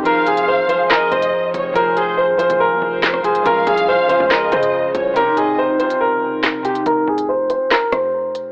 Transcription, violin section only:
\new Staff \with { instrumentName = "Violin section" } { \time 4/4 \key f \minor \tempo 4 = 141 f''2 ees''4. des''8 | r8 c''8 r4. c''4. | f''2 ees''4. des''8 | r8 ees''8 r2. |
r1 | }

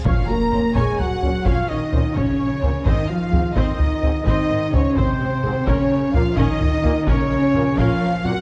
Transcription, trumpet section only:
\new Staff \with { instrumentName = "Trumpet section" } { \time 12/8 \key bes \minor \tempo 4. = 85 f''8 bes''4 aes''8 ges''4 f''8 ees''4 des''4. | ees''8 f''4 ees''4. ees''4 des''8 c''4. | des''4 f''8 ees''4. des''4. f''4 ges''8 | }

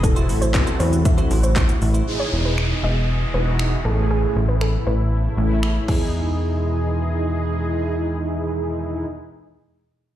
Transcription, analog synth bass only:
\new Staff \with { instrumentName = "Analog synth bass" } { \clef bass \time 4/4 \key e \major \tempo 4 = 118 e,,8 a,,4 e,4 a,,4 a,,8 | r8 e,,4 e,,4 e,,4 a,,8~ | a,,8 a,,4 a,,4 a,,4 e,8~ | e,1~ |
e,1 | }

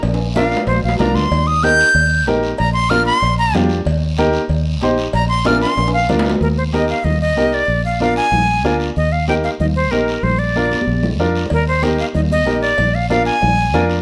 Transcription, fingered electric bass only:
\new Staff \with { instrumentName = "Fingered electric bass" } { \clef bass \time 4/4 \key ees \major \tempo 4 = 188 bes,,2 bes,,8 bes,,8 c,8 d,8 | ees,2 ees,4 bes,,4 | bes,,2 bes,,4 f,4 | ees,2 ees,4 bes,,4 |
bes,,2 bes,,4 d,4 | ees,2 ees,4 c,4 | bes,,2 bes,,4 d,4 | ees,2 ees,4 bes,,4 |
bes,,2 bes,,4 f,4 | ees,2 ees,4 bes,,4 | bes,,2 bes,,4 f,4 | }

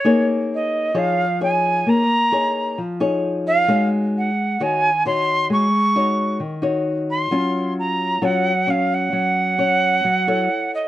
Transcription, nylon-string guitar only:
\new Staff \with { instrumentName = "Nylon-string guitar" } { \time 4/4 \key bes \minor \tempo 4 = 132 << { <ees' aes' des''>2 <ees' aes' des''>8 r8 <ees' aes' des''>4~ | <ees' aes' des''>8 r8 <ees' aes' des''>4 r8 <ees' aes' des''>4. | <ees' ges' des''>4. r8 <ees' ges' des''>8 r8 <ees' ges' des''>4~ | <ees' ges' des''>8 r8 <ees' ges' des''>4 r8 <ees' ges' des''>4. |
<des' f' des''>2 <des' f' des''>8 r8 <des' des''>4~ | <des' des''>4 <des' des''>4 r8 <e' a' des''>4. | } \\ { bes2 f2 | bes2 f2 | aes2 ees2 | aes2 ees2 |
ges2 ges2 | ges2 ges4 r4 | } >> }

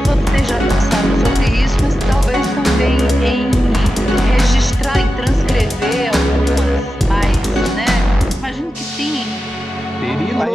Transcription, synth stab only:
\new Staff \with { instrumentName = "Synth stab" } { \time 4/4 \key fis \minor \tempo 4 = 138 r4 r16 <cis' fis' fis''>16 r4 r16 <cis' fis' fis''>16 r4 | r4 r16 <cis' fis' fis''>16 r2 r8 | r4 r16 <cis' fis' fis''>16 r4. r16 <cis' fis' fis''>16 r8 | r4 r16 <cis' fis' fis''>16 r2 r8 |
r4 r16 <cis' fis' fis''>16 r2 r8 | r1 | }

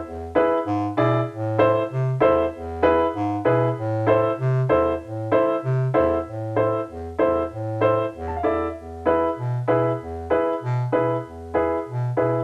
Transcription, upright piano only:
\new Staff \with { instrumentName = "Upright piano" } { \time 4/4 \key a \minor \tempo 4 = 193 << { r1 | r1 | r1 | r1 |
r1 | r1 | r2 r8 a''16 f''16 e''4 | r1 |
r1 | r1 | } \\ { r4 <e' gis' b'>8 r4. <e' gis' d''>8 r8 | r4 <e' a' c''>8 r4. <e' a' c''>8 r8 | r4 <e' gis' b'>8 r4. <e' gis' b'>8 r8 | r4 <e' a' c''>8 r4. <e' a' c''>8 r8 |
r4 <e' a' c''>8 r4. <e' a' c''>8 r8 | r4 <e' a' c''>8 r4. <e' a' c''>8 r8 | r4 <e' a' c''>8 r4. <e' a' d''>8 r8 | r4 <e' gis' b'>8 r4. <e' gis' b'>8 r8 |
r4 <e' gis' b'>8 r4. <e' gis' b'>8 r8 | r4 <e' gis' b'>8 r4. <e' gis' b'>8 r8 | } >> }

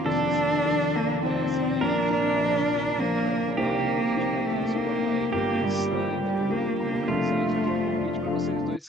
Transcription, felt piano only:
<<
  \new Staff \with { instrumentName = "Felt piano" } { \time 3/4 \key f \mixolydian \tempo 4 = 102 <ees f a'>8 r8 <f ees' a'>8 r8 <f ees' c''>8 r8 | <f d' bes'>8 r8 <f d' bes'>8 r8 <f d' c''>8 r8 | <bes ees' c''>8 r8 <bes ees' c''>8 r8 <bes ees' a'>8 r8 | <g f' bes'>8 r8 <g f' c''>8 r8 <g f' bes'>8 r8 |
<f d' a'>8 r8 <f d' c''>8 d''8 <f d' a' f''>8 a''8 | }
  \new Staff \with { instrumentName = "Felt piano" } { \clef bass \time 3/4 \key f \mixolydian <f,, f,>2. | <bes,, bes,>2. | <c, c>2. | <g,, g,>2. |
<f,, f,>2. | }
>>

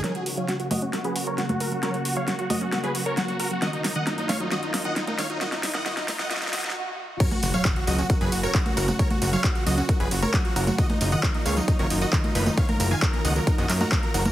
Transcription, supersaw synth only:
\new Staff \with { instrumentName = "Supersaw synth" } { \time 4/4 \key fis \major \tempo 4 = 134 <ais' cis''>16 fis'16 fis'16 <cis'' eis''>16 fis'16 fis'16 <fis' dis''>16 fis'16 fis'16 <gis' b'>16 fis'16 <ais' cis''>16 fis'16 fis'16 <fis' ais'>16 fis'16 | <ais' cis''>16 fis'16 fis'16 <cis'' eis''>16 fis'16 fis'16 <fis' dis''>16 fis'16 fis'16 <gis' b'>16 fis'16 <ais' cis''>16 fis'16 fis'16 <fis' ais'>16 fis'16 | <fis' dis''>16 dis'16 dis'16 <dis'' fis''>16 dis'16 dis'16 <cis'' eis''>16 dis'16 <fis' dis''>16 dis'16 dis'16 <dis'' fis''>16 dis'16 dis'16 <cis'' eis''>16 dis'16 | <fis' dis''>16 dis'16 dis'16 <dis'' fis''>16 <fis' dis''>16 dis'16 dis'16 <dis'' fis''>16 <fis' dis''>16 dis'16 <fis' dis''>16 dis'16 r4 |
<ais' cis''>16 fis'16 fis'16 <cis'' eis''>16 fis'16 fis'16 <fis' dis''>16 fis'16 fis'16 <gis' b'>16 fis'16 <ais' cis''>16 fis'16 fis'16 <fis' ais'>16 fis'16 | <ais' cis''>16 fis'16 fis'16 <cis'' eis''>16 fis'16 fis'16 <fis' dis''>16 fis'16 fis'16 <gis' b'>16 fis'16 <ais' cis''>16 fis'16 fis'16 <fis' ais'>16 fis'16 | <fis' dis''>16 dis'16 dis'16 <dis'' fis''>16 dis'16 dis'16 <cis'' eis''>16 dis'16 dis'16 <ais' cis''>16 dis'16 <fis' dis''>16 dis'16 dis'16 <dis' b'>16 dis'16 | <cis'' eis''>16 ais'16 ais'16 <eis'' gis''>16 ais'16 ais'16 <dis'' fis''>16 ais'16 ais'16 <fis' dis''>16 ais'16 <fis' ais'>16 ais'16 ais'16 <fis' ais'>16 ais'16 | }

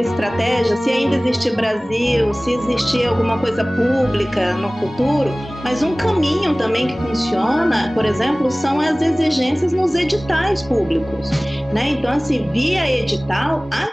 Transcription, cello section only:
\new Staff \with { instrumentName = "Cello section" } { \clef bass \time 4/4 \key cis \dorian \tempo 4 = 121 ais'2.~ ais'8 r8 | cis,4 cis,4 fis,4 fis,4 | gis,4 gis,4 cis,4 cis,4 | fis,4 fis,4 dis,4 dis,4 |
fis,4 fis,4 fis,4 fis,4 | cis,1~ | cis,1 | }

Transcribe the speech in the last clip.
estratégia, se ainda existir Brasil, se existir alguma coisa pública no futuro, mas um caminho também que funciona, por exemplo, são as exigências nos editais públicos, né? Então, assim, via edital, há